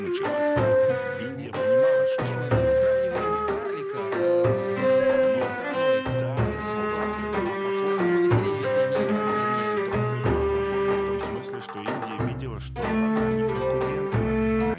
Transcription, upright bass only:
0, 0, Header, 1, 2, 480
1, 0, Start_track
1, 0, Tempo, 645856
1, 421, Time_signature, 6, 3, 24, 8
1, 10955, End_track
2, 0, Start_track
2, 0, Title_t, "Upright bass"
2, 0, Program_c, 0, 32
2, 416, Note_on_c, 0, 43, 91
2, 1182, Note_off_c, 0, 43, 0
2, 1625, Note_on_c, 0, 47, 83
2, 1814, Note_off_c, 0, 47, 0
2, 1864, Note_on_c, 0, 38, 88
2, 2627, Note_off_c, 0, 38, 0
2, 3299, Note_on_c, 0, 43, 88
2, 4064, Note_off_c, 0, 43, 0
2, 4502, Note_on_c, 0, 47, 89
2, 4693, Note_off_c, 0, 47, 0
2, 4737, Note_on_c, 0, 38, 85
2, 5502, Note_off_c, 0, 38, 0
2, 6174, Note_on_c, 0, 43, 94
2, 6940, Note_off_c, 0, 43, 0
2, 7375, Note_on_c, 0, 47, 89
2, 7568, Note_off_c, 0, 47, 0
2, 7617, Note_on_c, 0, 38, 92
2, 8382, Note_off_c, 0, 38, 0
2, 9054, Note_on_c, 0, 36, 88
2, 9629, Note_off_c, 0, 36, 0
2, 9782, Note_on_c, 0, 36, 81
2, 10354, Note_off_c, 0, 36, 0
2, 10495, Note_on_c, 0, 36, 86
2, 10955, Note_off_c, 0, 36, 0
2, 10955, End_track
0, 0, End_of_file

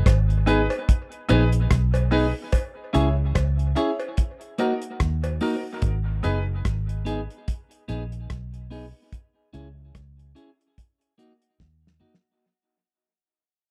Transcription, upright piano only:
0, 0, Header, 1, 2, 480
1, 0, Start_track
1, 0, Key_signature, 5, "minor"
1, 0, Tempo, 824176
1, 1473, Time_signature, 4, 2, 24, 8
1, 7980, End_track
2, 0, Start_track
2, 0, Title_t, "Upright piano"
2, 0, Program_c, 0, 0
2, 269, Note_on_c, 0, 63, 86
2, 273, Note_on_c, 0, 68, 84
2, 277, Note_on_c, 0, 71, 91
2, 376, Note_off_c, 0, 63, 0
2, 378, Note_off_c, 0, 68, 0
2, 379, Note_off_c, 0, 71, 0
2, 749, Note_on_c, 0, 63, 90
2, 753, Note_on_c, 0, 68, 81
2, 755, Note_on_c, 0, 71, 93
2, 855, Note_off_c, 0, 63, 0
2, 857, Note_off_c, 0, 68, 0
2, 859, Note_off_c, 0, 71, 0
2, 1229, Note_on_c, 0, 63, 89
2, 1231, Note_on_c, 0, 68, 69
2, 1235, Note_on_c, 0, 71, 81
2, 1336, Note_off_c, 0, 63, 0
2, 1337, Note_off_c, 0, 68, 0
2, 1339, Note_off_c, 0, 71, 0
2, 1706, Note_on_c, 0, 64, 83
2, 1711, Note_on_c, 0, 68, 71
2, 1714, Note_on_c, 0, 73, 87
2, 1814, Note_off_c, 0, 64, 0
2, 1817, Note_off_c, 0, 68, 0
2, 1818, Note_off_c, 0, 73, 0
2, 2186, Note_on_c, 0, 64, 88
2, 2191, Note_on_c, 0, 68, 83
2, 2193, Note_on_c, 0, 73, 100
2, 2294, Note_off_c, 0, 64, 0
2, 2297, Note_off_c, 0, 68, 0
2, 2298, Note_off_c, 0, 73, 0
2, 2673, Note_on_c, 0, 63, 84
2, 2676, Note_on_c, 0, 66, 77
2, 2679, Note_on_c, 0, 70, 87
2, 2778, Note_off_c, 0, 63, 0
2, 2780, Note_off_c, 0, 66, 0
2, 2781, Note_off_c, 0, 70, 0
2, 3152, Note_on_c, 0, 63, 81
2, 3155, Note_on_c, 0, 66, 71
2, 3159, Note_on_c, 0, 70, 95
2, 3257, Note_off_c, 0, 63, 0
2, 3259, Note_off_c, 0, 66, 0
2, 3261, Note_off_c, 0, 70, 0
2, 3628, Note_on_c, 0, 63, 76
2, 3629, Note_on_c, 0, 68, 70
2, 3633, Note_on_c, 0, 71, 91
2, 3735, Note_off_c, 0, 63, 0
2, 3736, Note_off_c, 0, 68, 0
2, 3738, Note_off_c, 0, 71, 0
2, 7980, End_track
0, 0, End_of_file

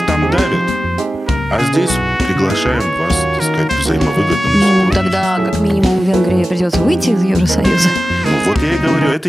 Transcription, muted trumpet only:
0, 0, Header, 1, 2, 480
1, 0, Start_track
1, 0, Tempo, 605144
1, 1022, Time_signature, 6, 3, 24, 8
1, 7240, End_track
2, 0, Start_track
2, 0, Title_t, "Muted trumpet"
2, 0, Program_c, 0, 59
2, 0, Note_on_c, 0, 68, 90
2, 286, Note_on_c, 0, 72, 101
2, 298, Note_off_c, 0, 68, 0
2, 801, Note_off_c, 0, 72, 0
2, 1008, Note_on_c, 0, 70, 82
2, 1238, Note_off_c, 0, 70, 0
2, 1254, Note_on_c, 0, 68, 90
2, 1364, Note_off_c, 0, 68, 0
2, 1492, Note_on_c, 0, 66, 101
2, 1977, Note_on_c, 0, 68, 84
2, 1989, Note_off_c, 0, 66, 0
2, 2209, Note_on_c, 0, 73, 100
2, 2221, Note_off_c, 0, 68, 0
2, 2695, Note_on_c, 0, 70, 86
2, 2707, Note_off_c, 0, 73, 0
2, 2924, Note_off_c, 0, 70, 0
2, 2929, Note_on_c, 0, 72, 98
2, 3040, Note_off_c, 0, 72, 0
2, 3174, Note_on_c, 0, 73, 114
2, 3896, Note_on_c, 0, 76, 98
2, 3908, Note_off_c, 0, 73, 0
2, 4440, Note_off_c, 0, 76, 0
2, 6068, Note_on_c, 0, 72, 119
2, 6540, Note_on_c, 0, 68, 98
2, 6552, Note_off_c, 0, 72, 0
2, 6781, Note_on_c, 0, 63, 88
2, 6793, Note_off_c, 0, 68, 0
2, 7240, Note_off_c, 0, 63, 0
2, 7240, End_track
0, 0, End_of_file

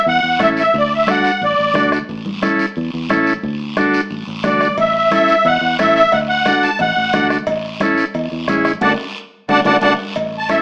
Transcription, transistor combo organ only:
0, 0, Header, 1, 2, 480
1, 0, Start_track
1, 0, Tempo, 336889
1, 1049, Time_signature, 4, 2, 24, 8
1, 15130, End_track
2, 0, Start_track
2, 0, Title_t, "Transistor combo organ"
2, 0, Program_c, 0, 18
2, 557, Note_on_c, 0, 61, 79
2, 559, Note_on_c, 0, 64, 68
2, 569, Note_on_c, 0, 69, 78
2, 899, Note_off_c, 0, 61, 0
2, 900, Note_off_c, 0, 64, 0
2, 905, Note_off_c, 0, 69, 0
2, 1535, Note_on_c, 0, 62, 79
2, 1540, Note_on_c, 0, 66, 60
2, 1543, Note_on_c, 0, 69, 81
2, 1868, Note_off_c, 0, 62, 0
2, 1871, Note_off_c, 0, 66, 0
2, 1873, Note_off_c, 0, 69, 0
2, 2494, Note_on_c, 0, 62, 66
2, 2500, Note_on_c, 0, 66, 68
2, 2507, Note_on_c, 0, 69, 71
2, 2828, Note_off_c, 0, 62, 0
2, 2831, Note_off_c, 0, 66, 0
2, 2835, Note_off_c, 0, 69, 0
2, 3448, Note_on_c, 0, 61, 80
2, 3459, Note_on_c, 0, 64, 74
2, 3462, Note_on_c, 0, 69, 83
2, 3785, Note_off_c, 0, 61, 0
2, 3791, Note_off_c, 0, 64, 0
2, 3792, Note_off_c, 0, 69, 0
2, 4411, Note_on_c, 0, 61, 82
2, 4418, Note_on_c, 0, 64, 77
2, 4420, Note_on_c, 0, 69, 98
2, 4747, Note_off_c, 0, 61, 0
2, 4751, Note_off_c, 0, 64, 0
2, 4751, Note_off_c, 0, 69, 0
2, 5378, Note_on_c, 0, 62, 80
2, 5383, Note_on_c, 0, 66, 86
2, 5389, Note_on_c, 0, 69, 96
2, 5711, Note_off_c, 0, 62, 0
2, 5713, Note_off_c, 0, 66, 0
2, 5716, Note_off_c, 0, 69, 0
2, 6326, Note_on_c, 0, 62, 71
2, 6335, Note_on_c, 0, 66, 65
2, 6341, Note_on_c, 0, 69, 75
2, 6664, Note_off_c, 0, 62, 0
2, 6669, Note_off_c, 0, 66, 0
2, 6672, Note_off_c, 0, 69, 0
2, 7293, Note_on_c, 0, 61, 71
2, 7298, Note_on_c, 0, 64, 64
2, 7304, Note_on_c, 0, 69, 76
2, 7628, Note_off_c, 0, 61, 0
2, 7630, Note_off_c, 0, 64, 0
2, 7633, Note_off_c, 0, 69, 0
2, 8253, Note_on_c, 0, 61, 78
2, 8253, Note_on_c, 0, 64, 66
2, 8254, Note_on_c, 0, 69, 81
2, 8588, Note_off_c, 0, 61, 0
2, 8588, Note_off_c, 0, 64, 0
2, 8588, Note_off_c, 0, 69, 0
2, 9216, Note_on_c, 0, 62, 72
2, 9227, Note_on_c, 0, 66, 59
2, 9230, Note_on_c, 0, 69, 73
2, 9549, Note_off_c, 0, 62, 0
2, 9554, Note_off_c, 0, 66, 0
2, 9556, Note_off_c, 0, 69, 0
2, 10174, Note_on_c, 0, 62, 69
2, 10178, Note_on_c, 0, 66, 60
2, 10189, Note_on_c, 0, 69, 79
2, 10507, Note_off_c, 0, 62, 0
2, 10509, Note_off_c, 0, 66, 0
2, 10515, Note_off_c, 0, 69, 0
2, 11134, Note_on_c, 0, 61, 80
2, 11146, Note_on_c, 0, 64, 77
2, 11153, Note_on_c, 0, 69, 89
2, 11467, Note_off_c, 0, 61, 0
2, 11473, Note_off_c, 0, 64, 0
2, 11476, Note_off_c, 0, 69, 0
2, 12096, Note_on_c, 0, 61, 85
2, 12100, Note_on_c, 0, 64, 78
2, 12108, Note_on_c, 0, 68, 89
2, 12427, Note_off_c, 0, 61, 0
2, 12429, Note_off_c, 0, 64, 0
2, 12433, Note_off_c, 0, 68, 0
2, 12580, Note_on_c, 0, 66, 85
2, 12581, Note_on_c, 0, 62, 93
2, 12581, Note_on_c, 0, 69, 91
2, 12728, Note_off_c, 0, 62, 0
2, 12728, Note_off_c, 0, 66, 0
2, 12729, Note_off_c, 0, 69, 0
2, 13522, Note_on_c, 0, 69, 99
2, 13524, Note_on_c, 0, 62, 88
2, 13528, Note_on_c, 0, 66, 87
2, 13677, Note_off_c, 0, 69, 0
2, 13678, Note_off_c, 0, 62, 0
2, 13681, Note_off_c, 0, 66, 0
2, 13769, Note_on_c, 0, 66, 99
2, 13771, Note_on_c, 0, 69, 104
2, 13773, Note_on_c, 0, 62, 99
2, 13921, Note_off_c, 0, 66, 0
2, 13922, Note_off_c, 0, 69, 0
2, 13924, Note_off_c, 0, 62, 0
2, 14001, Note_on_c, 0, 62, 83
2, 14001, Note_on_c, 0, 69, 99
2, 14002, Note_on_c, 0, 66, 98
2, 14157, Note_off_c, 0, 62, 0
2, 14157, Note_off_c, 0, 66, 0
2, 14157, Note_off_c, 0, 69, 0
2, 14960, Note_on_c, 0, 61, 64
2, 14965, Note_on_c, 0, 64, 61
2, 14968, Note_on_c, 0, 69, 76
2, 15130, Note_off_c, 0, 61, 0
2, 15130, Note_off_c, 0, 64, 0
2, 15130, Note_off_c, 0, 69, 0
2, 15130, End_track
0, 0, End_of_file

